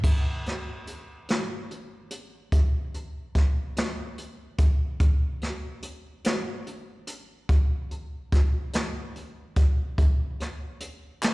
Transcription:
0.04 kick medium
0.04 crash medium
0.46 snare soft
0.46 closed hi-hat soft
0.87 closed hi-hat medium
1.29 snare loud
1.29 closed hi-hat medium
1.71 closed hi-hat soft
2.11 closed hi-hat medium
2.52 kick medium
2.52 closed hi-hat medium
2.94 closed hi-hat soft
3.35 kick medium
3.35 snare soft
3.35 closed hi-hat medium
3.77 snare loud
3.77 closed hi-hat medium
4.18 closed hi-hat medium
4.58 kick medium
4.58 closed hi-hat medium
5.00 kick medium
5.00 closed hi-hat medium
5.42 snare soft
5.42 closed hi-hat soft
5.82 closed hi-hat medium
6.24 snare loud
6.24 closed hi-hat medium
6.67 closed hi-hat medium
7.07 closed hi-hat medium
7.49 kick medium
7.49 closed hi-hat medium
7.91 closed hi-hat soft
8.32 kick medium
8.32 snare soft
8.32 closed hi-hat medium
8.73 snare loud
8.73 closed hi-hat medium
9.16 closed hi-hat medium
9.56 kick medium
9.56 closed hi-hat medium
9.98 kick medium
9.98 closed hi-hat medium
10.40 snare soft
10.40 closed hi-hat soft
10.80 closed hi-hat medium
11.22 snare loud
11.22 clap medium
11.22 closed hi-hat medium

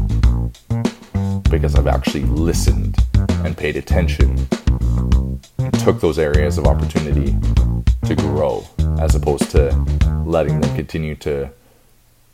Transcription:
0.09 0.19 A1 medium
0.09 snare soft
0.09 closed hi-hat medium
0.23 0.45 A#1 loud
0.23 kick loud
0.23 closed hi-hat medium
0.55 closed hi-hat medium
0.70 0.80 A#2 medium
0.70 closed hi-hat medium
0.85 snare loud
0.85 closed hi-hat medium
1.01 snare soft
1.15 1.36 G2 loud
1.15 open hi-hat medium
1.31 closed hi-hat soft
1.45 1.78 D2 medium
1.45 kick loud
1.45 closed hi-hat medium
1.76 1.97 C2 medium
1.76 kick loud
1.76 closed hi-hat medium
1.92 closed hi-hat medium
2.06 snare loud
2.06 closed hi-hat medium
2.23 2.33 A#1 loud
2.37 2.48 F1 medium
2.37 closed hi-hat medium
2.53 2.63 F#1 medium
2.53 closed hi-hat soft
2.68 2.89 G1 loud
2.68 kick loud
2.68 closed hi-hat medium
2.84 closed hi-hat soft
2.98 kick medium
2.98 closed hi-hat medium
3.14 3.24 G2 loud
3.14 kick medium
3.14 closed hi-hat medium
3.29 3.50 F2 medium
3.29 snare loud
3.29 closed hi-hat medium
3.46 snare soft
3.46 closed hi-hat soft
3.60 open hi-hat medium
3.75 closed hi-hat medium
3.90 4.11 D2 loud
3.90 closed hi-hat medium
4.21 4.42 C2 medium
4.21 kick loud
4.21 closed hi-hat medium
4.37 snare soft
4.37 closed hi-hat medium
4.51 snare loud
4.51 closed hi-hat medium
4.67 4.77 B1 loud
4.67 kick loud
4.81 4.97 A#1 medium
4.81 open hi-hat medium
4.97 5.12 B1 medium
4.97 closed hi-hat soft
5.12 5.33 C2 loud
5.12 kick medium
5.12 closed hi-hat medium
5.43 closed hi-hat medium
5.59 5.69 C3 medium
5.59 closed hi-hat medium
5.73 5.94 A#2 medium
5.73 snare loud
5.73 closed hi-hat medium
6.04 open hi-hat medium
6.20 closed hi-hat medium
6.34 6.55 F2 loud
6.34 kick loud
6.34 closed hi-hat loud
6.65 6.86 D#2 medium
6.65 kick loud
6.65 closed hi-hat medium
6.82 snare soft
6.82 closed hi-hat medium
6.96 snare loud
6.96 closed hi-hat medium
7.11 7.21 D2 medium
7.11 closed hi-hat soft
7.26 7.37 G#1 medium
7.26 closed hi-hat medium
7.42 7.52 A1 loud
7.42 snare soft
7.42 closed hi-hat medium
7.57 7.78 A#1 loud
7.57 kick medium
7.57 closed hi-hat loud
7.87 kick medium
7.87 closed hi-hat medium
8.03 8.13 A#2 medium
8.03 closed hi-hat medium
8.17 8.38 G#2 loud
8.17 snare loud
8.17 closed hi-hat medium
8.35 snare soft
8.49 open hi-hat medium
8.65 closed hi-hat medium
8.79 9.10 D#2 medium
8.79 closed hi-hat medium
8.97 closed hi-hat soft
9.10 9.31 D2 medium
9.10 kick loud
9.10 closed hi-hat medium
9.26 snare soft
9.26 closed hi-hat medium
9.40 snare loud
9.40 closed hi-hat medium
9.56 9.66 C2 loud
9.56 kick loud
9.70 9.82 C#2 medium
9.70 closed hi-hat medium
9.87 9.97 D2 medium
9.87 snare soft
9.87 closed hi-hat soft
10.01 10.22 D#2 loud
10.01 kick loud
10.01 closed hi-hat medium
10.32 closed hi-hat medium
10.48 10.58 D#3 medium
10.48 closed hi-hat medium
10.62 10.79 C3 medium
10.62 snare loud
10.62 closed hi-hat medium

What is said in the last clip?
because I've actually listened and paid attention and took those areas of opportunity to grow as opposed to letting them continue to